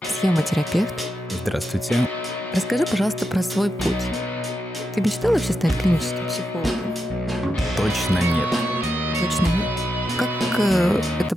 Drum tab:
CC |------------|------------|------------|------------|
HH |x-x-x-x-x-x-|x-x-x-x-x-x-|x-x-x-x-x-x-|x-x-x-x-x---|
SD |------------|------------|------------|------o---o-|
FT |------------|------------|------------|-----------o|
BD |------------|------------|------------|o-----o-----|

CC |x-----------|------------|
HH |--x-x-x-x-x-|x-x-x-x-x-x-|
SD |------o-----|------o-----|
FT |------------|------------|
BD |o-----------|o-----------|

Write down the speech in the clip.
схемотерапевт. Здравствуйте. Расскажи, пожалуйста, про свой путь. Ты мечтал вообще стать клиническим психологом? Точно нет. Точно нет. Как э, это